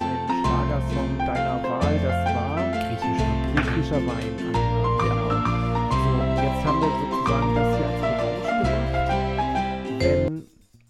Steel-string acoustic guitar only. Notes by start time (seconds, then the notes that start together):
0.00 F3 A3 C4 A4
0.27 F3 A3 C4 A4
0.44 F2 C3 F3 A3 C4 A4
0.90 F3 A3 C4 A4
1.35 F3 A3 C4 A4
1.81 F2 C3 F3 A3 C4 A4
2.27 F3 A3 C4 A4
2.57 F3 A3 C4 A4
2.73 F3 A3 C4 A4
3.02 F3 A3 C4 A4
3.18 F2 C3 F3 A3 C4 A4
3.63 F3 A3 C4 A4
3.93 F3 A3 C4 A4
4.08 F3 A3 C4 A4
4.38 F3 A3 C4 A4
4.54 A#2 F3 A#3 D4 A#4
4.99 F3 A#3 D4 A#4
5.30 A#3 D4 A#4
5.46 F3 A#3 D4 A#4
5.75 A#3 D4 A#4
5.91 C3 G3 C4 E4 G4
6.36 G3 C4 E4 G4
6.67 C4 E4 G4
6.81 G3 C4 E4 G4
7.11 C4 E4 G4
7.27 A#2 F3 A#3 D4 A#4
7.73 F3 A#3 D4 A#4
8.03 A#3 D4 A#4
8.18 F3 A#3 D4 A#4
8.49 A#3 D4 A#4
8.64 C3 G3 C4 E4 G4
9.10 G3 C4 E4 G4
9.40 C4 E4 G4
9.55 G3 C4 E4 G4
9.85 C4 E4 G4
10.01 F2 C3 F3 C4 F4 A4